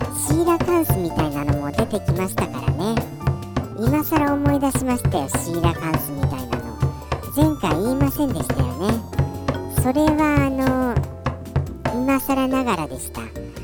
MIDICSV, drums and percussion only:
0, 0, Header, 1, 2, 480
1, 0, Start_track
1, 0, Tempo, 296150
1, 486, Time_signature, 4, 2, 24, 8
1, 19602, End_track
2, 0, Start_track
2, 0, Title_t, "Cajon"
2, 11, Note_on_c, 9, 38, 120
2, 173, Note_off_c, 9, 38, 0
2, 261, Note_on_c, 9, 38, 34
2, 423, Note_off_c, 9, 38, 0
2, 492, Note_on_c, 9, 36, 120
2, 654, Note_off_c, 9, 36, 0
2, 740, Note_on_c, 9, 38, 37
2, 902, Note_off_c, 9, 38, 0
2, 979, Note_on_c, 9, 38, 124
2, 1141, Note_off_c, 9, 38, 0
2, 1224, Note_on_c, 9, 38, 42
2, 1386, Note_off_c, 9, 38, 0
2, 1454, Note_on_c, 9, 36, 119
2, 1616, Note_off_c, 9, 36, 0
2, 1698, Note_on_c, 9, 38, 41
2, 1860, Note_off_c, 9, 38, 0
2, 1930, Note_on_c, 9, 38, 115
2, 2092, Note_off_c, 9, 38, 0
2, 2175, Note_on_c, 9, 38, 36
2, 2338, Note_off_c, 9, 38, 0
2, 2416, Note_on_c, 9, 36, 121
2, 2578, Note_off_c, 9, 36, 0
2, 2659, Note_on_c, 9, 38, 36
2, 2821, Note_off_c, 9, 38, 0
2, 2892, Note_on_c, 9, 38, 120
2, 3055, Note_off_c, 9, 38, 0
2, 3142, Note_on_c, 9, 38, 37
2, 3304, Note_off_c, 9, 38, 0
2, 3376, Note_on_c, 9, 36, 121
2, 3538, Note_off_c, 9, 36, 0
2, 3619, Note_on_c, 9, 38, 34
2, 3781, Note_off_c, 9, 38, 0
2, 3857, Note_on_c, 9, 38, 115
2, 4019, Note_off_c, 9, 38, 0
2, 4101, Note_on_c, 9, 38, 32
2, 4263, Note_off_c, 9, 38, 0
2, 4338, Note_on_c, 9, 36, 120
2, 4500, Note_off_c, 9, 36, 0
2, 4579, Note_on_c, 9, 38, 39
2, 4741, Note_off_c, 9, 38, 0
2, 4812, Note_on_c, 9, 38, 118
2, 4974, Note_off_c, 9, 38, 0
2, 5052, Note_on_c, 9, 38, 39
2, 5214, Note_off_c, 9, 38, 0
2, 5298, Note_on_c, 9, 36, 120
2, 5460, Note_off_c, 9, 36, 0
2, 5542, Note_on_c, 9, 38, 38
2, 5704, Note_off_c, 9, 38, 0
2, 5778, Note_on_c, 9, 38, 119
2, 5940, Note_off_c, 9, 38, 0
2, 6027, Note_on_c, 9, 38, 39
2, 6189, Note_off_c, 9, 38, 0
2, 6265, Note_on_c, 9, 36, 115
2, 6427, Note_off_c, 9, 36, 0
2, 6512, Note_on_c, 9, 38, 41
2, 6674, Note_off_c, 9, 38, 0
2, 6747, Note_on_c, 9, 38, 123
2, 6909, Note_off_c, 9, 38, 0
2, 6991, Note_on_c, 9, 38, 37
2, 7153, Note_off_c, 9, 38, 0
2, 7226, Note_on_c, 9, 36, 111
2, 7388, Note_off_c, 9, 36, 0
2, 7466, Note_on_c, 9, 38, 36
2, 7628, Note_off_c, 9, 38, 0
2, 7699, Note_on_c, 9, 38, 121
2, 7861, Note_off_c, 9, 38, 0
2, 7949, Note_on_c, 9, 38, 35
2, 8111, Note_off_c, 9, 38, 0
2, 8182, Note_on_c, 9, 36, 122
2, 8344, Note_off_c, 9, 36, 0
2, 8422, Note_on_c, 9, 38, 38
2, 8584, Note_off_c, 9, 38, 0
2, 8661, Note_on_c, 9, 38, 120
2, 8823, Note_off_c, 9, 38, 0
2, 8901, Note_on_c, 9, 38, 39
2, 9063, Note_off_c, 9, 38, 0
2, 9141, Note_on_c, 9, 36, 127
2, 9303, Note_off_c, 9, 36, 0
2, 9382, Note_on_c, 9, 38, 39
2, 9544, Note_off_c, 9, 38, 0
2, 9626, Note_on_c, 9, 38, 124
2, 9788, Note_off_c, 9, 38, 0
2, 9860, Note_on_c, 9, 38, 37
2, 10022, Note_off_c, 9, 38, 0
2, 10099, Note_on_c, 9, 36, 118
2, 10261, Note_off_c, 9, 36, 0
2, 10341, Note_on_c, 9, 38, 41
2, 10503, Note_off_c, 9, 38, 0
2, 10578, Note_on_c, 9, 38, 117
2, 10740, Note_off_c, 9, 38, 0
2, 10820, Note_on_c, 9, 38, 39
2, 10982, Note_off_c, 9, 38, 0
2, 11060, Note_on_c, 9, 36, 122
2, 11222, Note_off_c, 9, 36, 0
2, 11301, Note_on_c, 9, 38, 36
2, 11463, Note_off_c, 9, 38, 0
2, 11536, Note_on_c, 9, 38, 116
2, 11698, Note_off_c, 9, 38, 0
2, 11779, Note_on_c, 9, 38, 35
2, 11941, Note_off_c, 9, 38, 0
2, 12020, Note_on_c, 9, 36, 118
2, 12182, Note_off_c, 9, 36, 0
2, 12261, Note_on_c, 9, 38, 36
2, 12423, Note_off_c, 9, 38, 0
2, 12496, Note_on_c, 9, 38, 123
2, 12658, Note_off_c, 9, 38, 0
2, 12735, Note_on_c, 9, 38, 36
2, 12897, Note_off_c, 9, 38, 0
2, 12978, Note_on_c, 9, 36, 119
2, 13140, Note_off_c, 9, 36, 0
2, 13220, Note_on_c, 9, 38, 40
2, 13382, Note_off_c, 9, 38, 0
2, 13462, Note_on_c, 9, 38, 74
2, 13615, Note_off_c, 9, 38, 0
2, 13615, Note_on_c, 9, 38, 76
2, 13692, Note_off_c, 9, 38, 0
2, 13692, Note_on_c, 9, 38, 39
2, 13771, Note_off_c, 9, 38, 0
2, 13771, Note_on_c, 9, 38, 113
2, 13929, Note_on_c, 9, 36, 116
2, 13933, Note_off_c, 9, 38, 0
2, 14091, Note_off_c, 9, 36, 0
2, 14161, Note_on_c, 9, 38, 37
2, 14323, Note_off_c, 9, 38, 0
2, 14408, Note_on_c, 9, 38, 118
2, 14570, Note_off_c, 9, 38, 0
2, 14651, Note_on_c, 9, 38, 40
2, 14813, Note_off_c, 9, 38, 0
2, 14888, Note_on_c, 9, 36, 124
2, 15050, Note_off_c, 9, 36, 0
2, 15136, Note_on_c, 9, 38, 38
2, 15298, Note_off_c, 9, 38, 0
2, 15371, Note_on_c, 9, 38, 121
2, 15533, Note_off_c, 9, 38, 0
2, 15618, Note_on_c, 9, 38, 34
2, 15780, Note_off_c, 9, 38, 0
2, 15847, Note_on_c, 9, 36, 114
2, 15851, Note_on_c, 9, 38, 33
2, 16009, Note_off_c, 9, 36, 0
2, 16013, Note_off_c, 9, 38, 0
2, 16093, Note_on_c, 9, 38, 35
2, 16255, Note_off_c, 9, 38, 0
2, 16328, Note_on_c, 9, 38, 125
2, 16490, Note_off_c, 9, 38, 0
2, 16573, Note_on_c, 9, 38, 38
2, 16735, Note_off_c, 9, 38, 0
2, 16808, Note_on_c, 9, 36, 127
2, 16970, Note_off_c, 9, 36, 0
2, 17054, Note_on_c, 9, 38, 41
2, 17216, Note_off_c, 9, 38, 0
2, 17290, Note_on_c, 9, 38, 121
2, 17452, Note_off_c, 9, 38, 0
2, 17537, Note_on_c, 9, 38, 38
2, 17699, Note_off_c, 9, 38, 0
2, 17771, Note_on_c, 9, 36, 126
2, 17933, Note_off_c, 9, 36, 0
2, 18012, Note_on_c, 9, 38, 39
2, 18174, Note_off_c, 9, 38, 0
2, 18253, Note_on_c, 9, 38, 117
2, 18415, Note_off_c, 9, 38, 0
2, 18498, Note_on_c, 9, 38, 40
2, 18660, Note_off_c, 9, 38, 0
2, 18732, Note_on_c, 9, 36, 125
2, 18894, Note_off_c, 9, 36, 0
2, 18976, Note_on_c, 9, 38, 37
2, 19138, Note_off_c, 9, 38, 0
2, 19213, Note_on_c, 9, 38, 117
2, 19375, Note_off_c, 9, 38, 0
2, 19455, Note_on_c, 9, 38, 36
2, 19602, Note_off_c, 9, 38, 0
2, 19602, End_track
0, 0, End_of_file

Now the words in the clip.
シーラカンスみたいなのも出てきましたからね。今更思い出しましたよシーラカンスみたいなの。前回言いませんでしたよね。それはあの今更ながらでした。